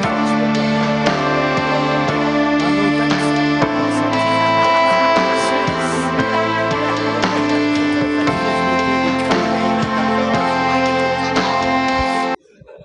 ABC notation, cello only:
X:1
M:4/4
L:1/8
Q:1/4=58
K:F
V:1 name="Cello"
A,2 C2 D4 | E4 z2 D2 | C2 A,2 C2 C2 |]